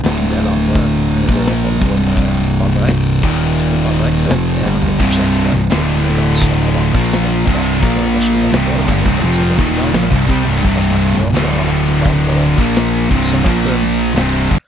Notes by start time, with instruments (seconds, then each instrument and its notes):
0.03 picked electric bass D1, distorted electric guitar D2 A2 D3, snare, closed hi-hat
0.40 closed hi-hat
0.60 snare
0.74 kick, closed hi-hat
1.11 closed hi-hat
1.27 picked electric bass A#1, distorted electric guitar A#2 F3 A#3, kick, snare
1.46 snare, closed hi-hat
1.80 picked electric bass C1, distorted electric guitar C2 G2 C3, kick, closed hi-hat
2.17 kick, closed hi-hat
2.51 closed hi-hat
2.87 snare, closed hi-hat
3.22 picked electric bass D#1, distorted electric guitar D#2 A#2 D#3, kick, closed hi-hat
3.43 snare
3.58 closed hi-hat
3.94 closed hi-hat
4.13 snare
4.28 picked electric bass F1, distorted electric guitar F2 C3 F3, snare, closed hi-hat
4.62 picked electric bass G1, distorted electric guitar G2 D3 G3, snare
4.82 floor tom
4.99 picked electric bass C1, distorted electric guitar C2 G2 C3, kick, crash, splash
5.35 closed hi-hat
5.53 picked electric bass C1, distorted electric guitar C2 G2
5.71 picked electric bass D1, distorted electric guitar D2 A2 D3, snare, closed hi-hat
6.06 closed hi-hat
6.41 kick, closed hi-hat
6.77 closed hi-hat
6.94 picked electric bass A#1, distorted electric guitar A#2 F3 A#3, kick
7.12 snare, closed hi-hat
7.46 picked electric bass C1, distorted electric guitar C2 G2 C3, kick, closed hi-hat
7.82 picked electric bass A#1, distorted electric guitar A#2 F3 A#3, kick, closed hi-hat
8.17 closed hi-hat
8.37 snare
8.51 picked electric bass C1, distorted electric guitar C2 G2 C3, snare, closed hi-hat
8.87 picked electric bass G1, distorted electric guitar G2 D3, kick, closed hi-hat
9.06 picked electric bass C1, distorted electric guitar C2 G2, kick, snare
9.22 picked electric bass F1, distorted electric guitar F2 C3 F3, closed hi-hat
9.57 picked electric bass D#1, distorted electric guitar D#2 A#2 D#3, kick, closed hi-hat
9.77 snare
9.93 picked electric bass A#1, distorted electric guitar A#2 F3, snare, closed hi-hat
10.10 picked electric bass C1, distorted electric guitar C2 G2, kick
10.27 picked electric bass C2, distorted electric guitar C3 G3, kick, closed hi-hat
10.44 picked electric bass C1, distorted electric guitar C2 G2
10.60 distorted electric guitar C2 G2 C3
10.64 picked electric bass C1, kick, closed hi-hat
11.00 closed hi-hat
11.16 picked electric bass C1, distorted electric guitar C2 G2, snare
11.32 picked electric bass D1, distorted electric guitar D2 A2 D3, closed hi-hat
11.37 snare
11.71 closed hi-hat
11.90 snare
12.05 kick, closed hi-hat
12.41 closed hi-hat
12.58 picked electric bass A#1, distorted electric guitar A#2 F3 A#3, kick, snare
12.75 snare, closed hi-hat
13.10 picked electric bass C1, distorted electric guitar C2 G2 C3, kick, closed hi-hat
13.44 picked electric bass A#1, distorted electric guitar A#2 F3 A#3, kick, closed hi-hat
13.81 closed hi-hat
14.14 picked electric bass C1, distorted electric guitar C2 G2 C3, snare, closed hi-hat
14.50 picked electric bass G1, distorted electric guitar G2 D3, kick, closed hi-hat